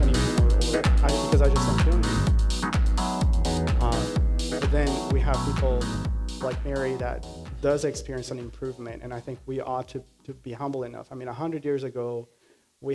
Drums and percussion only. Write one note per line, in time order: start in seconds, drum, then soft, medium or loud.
0.03 closed hi-hat medium
0.14 open hi-hat medium
0.38 kick loud
0.38 closed hi-hat medium
0.50 closed hi-hat soft
0.61 open hi-hat loud
0.74 closed hi-hat soft
0.85 kick loud
0.85 clap loud
0.85 closed hi-hat medium
0.97 closed hi-hat soft
1.09 open hi-hat loud
1.32 kick loud
1.32 closed hi-hat medium
1.44 closed hi-hat soft
1.56 open hi-hat loud
1.80 kick loud
1.80 clap loud
1.80 closed hi-hat medium
1.92 closed hi-hat soft
2.03 open hi-hat medium
2.27 kick loud
2.27 closed hi-hat medium
2.39 closed hi-hat soft
2.50 open hi-hat loud
2.62 closed hi-hat soft
2.74 kick loud
2.74 clap loud
2.74 closed hi-hat medium
2.86 closed hi-hat medium
2.98 open hi-hat medium
3.21 kick loud
3.21 closed hi-hat medium
3.33 closed hi-hat soft
3.45 open hi-hat loud
3.57 closed hi-hat soft
3.68 kick loud
3.68 clap loud
3.68 closed hi-hat medium
3.81 closed hi-hat soft
3.92 open hi-hat medium
4.16 kick loud
4.39 open hi-hat loud
4.63 kick loud
4.63 clap loud
4.87 open hi-hat medium
5.10 kick loud
5.34 open hi-hat loud
5.58 kick loud
5.58 clap loud
5.81 open hi-hat medium
6.05 kick loud
6.29 open hi-hat loud
6.52 kick loud
6.52 clap loud
6.76 open hi-hat medium
7.00 kick loud
7.23 open hi-hat loud
7.47 kick loud
7.47 clap loud
7.70 open hi-hat medium
7.94 kick loud
8.18 open hi-hat loud
8.41 kick loud
8.41 clap loud
8.65 open hi-hat medium
8.88 kick loud
9.12 open hi-hat medium
9.36 kick loud
9.36 clap loud
9.59 open hi-hat medium
9.83 kick loud
10.06 open hi-hat medium
10.30 kick loud
10.30 clap loud
10.54 open hi-hat medium
10.77 kick loud
11.01 open hi-hat medium
11.25 kick loud
11.25 clap loud
11.48 open hi-hat medium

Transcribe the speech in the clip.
anymore, or I, because I just don't feel anything. Um, but then we have people like Mary that does experience an improvement, and I think we ought to, to be humble enough. I mean, 100 years ago, we